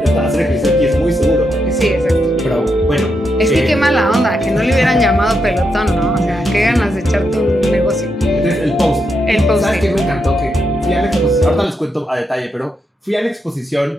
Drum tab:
HH |x-x-x-x-x-x-x-x-|x-x-x-x-x-x-x-x-|x-x-x-x-x-x-x-x-|x-x-x-x-x-x-x-x-|
SD |----o-------o---|----o-------o---|----o----o--o---|----o-------o---|
BD |o--o--o-o-----o-|---o----o-------|o--o--o-o-----o-|o--o----o-------|

HH |x-x-x-x-x-x-x-x-|
SD |----o-------o---|
BD |o--o--o-o-----o-|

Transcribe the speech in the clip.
hacer ejercicio aquí es muy seguro. Sí, exacto. Pero bueno. Es que eh, qué mala onda, que no le hubieran llamado pelotón, ¿no? O sea, qué ganas de echarte un negocio. Entonces, el post. El post. ¿Sabes qué me encantó? Que fui a la exposición, ahorita les cuento a detalle, pero fui a la exposición